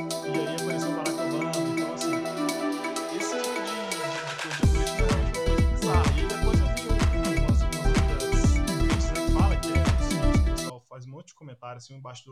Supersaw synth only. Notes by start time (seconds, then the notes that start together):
0.23 G5
0.58 G5
0.82 D5
1.18 E5
1.53 E5
2.01 E5
2.37 D5
2.61 D5
3.32 B4
4.03 E5
4.63 G5
4.99 A5
5.34 B5
5.82 A5
6.18 G5
6.42 G5
7.13 E5
7.84 G5
8.20 G5
8.44 D5
8.80 E5
9.15 E5
9.63 E5
9.99 D5
10.22 D5